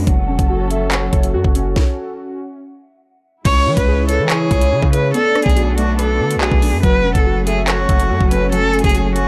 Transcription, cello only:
0, 0, Header, 1, 2, 480
1, 0, Start_track
1, 0, Tempo, 422535
1, 82, Time_signature, 4, 2, 24, 8
1, 10539, End_track
2, 0, Start_track
2, 0, Title_t, "Cello"
2, 0, Program_c, 0, 42
2, 3923, Note_on_c, 0, 73, 114
2, 4261, Note_off_c, 0, 73, 0
2, 4283, Note_on_c, 0, 71, 84
2, 4621, Note_off_c, 0, 71, 0
2, 4643, Note_on_c, 0, 69, 93
2, 4854, Note_off_c, 0, 69, 0
2, 4884, Note_on_c, 0, 68, 86
2, 5560, Note_off_c, 0, 68, 0
2, 5604, Note_on_c, 0, 71, 85
2, 5815, Note_off_c, 0, 71, 0
2, 5842, Note_on_c, 0, 69, 111
2, 6180, Note_off_c, 0, 69, 0
2, 6204, Note_on_c, 0, 68, 80
2, 6541, Note_off_c, 0, 68, 0
2, 6562, Note_on_c, 0, 66, 83
2, 6774, Note_off_c, 0, 66, 0
2, 6803, Note_on_c, 0, 69, 88
2, 7254, Note_off_c, 0, 69, 0
2, 7283, Note_on_c, 0, 68, 83
2, 7733, Note_off_c, 0, 68, 0
2, 7763, Note_on_c, 0, 71, 117
2, 8101, Note_off_c, 0, 71, 0
2, 8124, Note_on_c, 0, 69, 82
2, 8462, Note_off_c, 0, 69, 0
2, 8485, Note_on_c, 0, 68, 85
2, 8696, Note_off_c, 0, 68, 0
2, 8725, Note_on_c, 0, 66, 90
2, 9400, Note_off_c, 0, 66, 0
2, 9443, Note_on_c, 0, 71, 86
2, 9655, Note_off_c, 0, 71, 0
2, 9682, Note_on_c, 0, 69, 114
2, 10020, Note_off_c, 0, 69, 0
2, 10043, Note_on_c, 0, 68, 77
2, 10381, Note_off_c, 0, 68, 0
2, 10403, Note_on_c, 0, 66, 91
2, 10539, Note_off_c, 0, 66, 0
2, 10539, End_track
0, 0, End_of_file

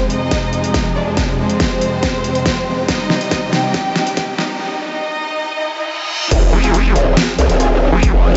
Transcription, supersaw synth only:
0, 0, Header, 1, 2, 480
1, 0, Start_track
1, 0, Key_signature, -4, "minor"
1, 0, Tempo, 428571
1, 1312, Time_signature, 4, 2, 24, 8
1, 9368, End_track
2, 0, Start_track
2, 0, Title_t, "Supersaw synth"
2, 0, Program_c, 0, 81
2, 0, Note_on_c, 0, 41, 85
2, 0, Note_on_c, 0, 48, 78
2, 0, Note_on_c, 0, 56, 94
2, 3193, Note_off_c, 0, 41, 0
2, 3193, Note_off_c, 0, 48, 0
2, 3193, Note_off_c, 0, 56, 0
2, 3231, Note_on_c, 0, 48, 84
2, 3231, Note_on_c, 0, 55, 78
2, 3231, Note_on_c, 0, 63, 96
2, 5132, Note_off_c, 0, 48, 0
2, 5132, Note_off_c, 0, 55, 0
2, 5132, Note_off_c, 0, 63, 0
2, 7071, Note_on_c, 0, 53, 86
2, 7071, Note_on_c, 0, 60, 77
2, 7071, Note_on_c, 0, 68, 96
2, 9368, Note_off_c, 0, 53, 0
2, 9368, Note_off_c, 0, 60, 0
2, 9368, Note_off_c, 0, 68, 0
2, 9368, End_track
0, 0, End_of_file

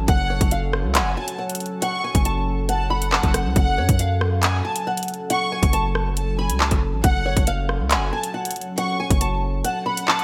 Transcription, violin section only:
0, 0, Header, 1, 2, 480
1, 0, Start_track
1, 0, Key_signature, 3, "minor"
1, 0, Tempo, 434783
1, 91, Time_signature, 4, 2, 24, 8
1, 11295, End_track
2, 0, Start_track
2, 0, Title_t, "Violin section"
2, 0, Program_c, 0, 48
2, 92, Note_on_c, 0, 78, 106
2, 543, Note_off_c, 0, 78, 0
2, 1050, Note_on_c, 0, 80, 82
2, 1279, Note_off_c, 0, 80, 0
2, 1289, Note_on_c, 0, 81, 88
2, 1518, Note_off_c, 0, 81, 0
2, 2012, Note_on_c, 0, 85, 101
2, 2463, Note_off_c, 0, 85, 0
2, 2975, Note_on_c, 0, 81, 89
2, 3201, Note_off_c, 0, 81, 0
2, 3213, Note_on_c, 0, 78, 86
2, 3889, Note_off_c, 0, 78, 0
2, 3929, Note_on_c, 0, 78, 116
2, 4381, Note_off_c, 0, 78, 0
2, 4892, Note_on_c, 0, 80, 91
2, 5120, Note_off_c, 0, 80, 0
2, 5133, Note_on_c, 0, 81, 85
2, 5360, Note_off_c, 0, 81, 0
2, 5852, Note_on_c, 0, 85, 121
2, 6303, Note_off_c, 0, 85, 0
2, 6810, Note_on_c, 0, 81, 81
2, 7038, Note_off_c, 0, 81, 0
2, 7054, Note_on_c, 0, 80, 78
2, 7280, Note_off_c, 0, 80, 0
2, 7772, Note_on_c, 0, 78, 105
2, 8223, Note_off_c, 0, 78, 0
2, 8732, Note_on_c, 0, 80, 81
2, 8959, Note_off_c, 0, 80, 0
2, 8970, Note_on_c, 0, 81, 85
2, 9199, Note_off_c, 0, 81, 0
2, 9692, Note_on_c, 0, 85, 102
2, 10143, Note_off_c, 0, 85, 0
2, 10655, Note_on_c, 0, 81, 89
2, 10881, Note_off_c, 0, 81, 0
2, 10893, Note_on_c, 0, 78, 88
2, 11295, Note_off_c, 0, 78, 0
2, 11295, End_track
0, 0, End_of_file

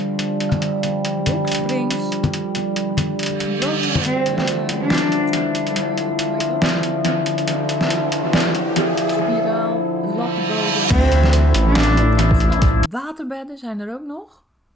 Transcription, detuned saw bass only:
0, 0, Header, 1, 2, 480
1, 0, Start_track
1, 0, Key_signature, -1, "minor"
1, 0, Tempo, 428571
1, 691, Time_signature, 4, 2, 24, 8
1, 14400, End_track
2, 0, Start_track
2, 0, Title_t, "Detuned saw bass"
2, 0, Program_c, 0, 39
2, 4530, Note_on_c, 0, 38, 95
2, 5234, Note_off_c, 0, 38, 0
2, 5252, Note_on_c, 0, 33, 91
2, 6674, Note_off_c, 0, 33, 0
2, 6690, Note_on_c, 0, 29, 96
2, 7393, Note_off_c, 0, 29, 0
2, 7413, Note_on_c, 0, 38, 99
2, 7875, Note_off_c, 0, 38, 0
2, 7892, Note_on_c, 0, 33, 95
2, 8355, Note_off_c, 0, 33, 0
2, 8372, Note_on_c, 0, 38, 95
2, 9074, Note_off_c, 0, 38, 0
2, 9093, Note_on_c, 0, 33, 97
2, 10292, Note_off_c, 0, 33, 0
2, 12213, Note_on_c, 0, 38, 98
2, 12915, Note_off_c, 0, 38, 0
2, 12930, Note_on_c, 0, 33, 95
2, 14353, Note_off_c, 0, 33, 0
2, 14400, End_track
0, 0, End_of_file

